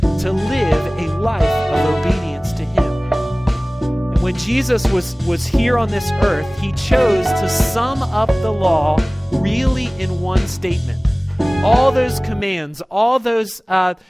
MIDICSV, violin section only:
0, 0, Header, 1, 2, 480
1, 0, Start_track
1, 0, Key_signature, 3, "minor"
1, 0, Tempo, 688863
1, 20, Time_signature, 4, 2, 24, 8
1, 8651, End_track
2, 0, Start_track
2, 0, Title_t, "Violin section"
2, 0, Program_c, 0, 48
2, 259, Note_on_c, 0, 80, 94
2, 261, Note_on_c, 0, 68, 82
2, 712, Note_off_c, 0, 80, 0
2, 713, Note_off_c, 0, 68, 0
2, 978, Note_on_c, 0, 66, 96
2, 978, Note_on_c, 0, 78, 106
2, 1171, Note_off_c, 0, 66, 0
2, 1171, Note_off_c, 0, 78, 0
2, 1217, Note_on_c, 0, 64, 101
2, 1217, Note_on_c, 0, 76, 109
2, 1410, Note_off_c, 0, 64, 0
2, 1411, Note_off_c, 0, 76, 0
2, 4098, Note_on_c, 0, 68, 82
2, 4099, Note_on_c, 0, 80, 90
2, 4551, Note_off_c, 0, 68, 0
2, 4552, Note_off_c, 0, 80, 0
2, 4815, Note_on_c, 0, 78, 95
2, 4817, Note_on_c, 0, 66, 91
2, 5009, Note_off_c, 0, 78, 0
2, 5010, Note_off_c, 0, 66, 0
2, 5061, Note_on_c, 0, 64, 96
2, 5061, Note_on_c, 0, 76, 116
2, 5252, Note_off_c, 0, 64, 0
2, 5253, Note_off_c, 0, 76, 0
2, 7939, Note_on_c, 0, 68, 82
2, 7941, Note_on_c, 0, 80, 89
2, 8390, Note_off_c, 0, 68, 0
2, 8391, Note_off_c, 0, 80, 0
2, 8651, End_track
0, 0, End_of_file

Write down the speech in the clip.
to live a life of obedience to Him. And when Jesus was, was here on this earth, He chose to sum up the law really in one statement. All those commands, all those, uh,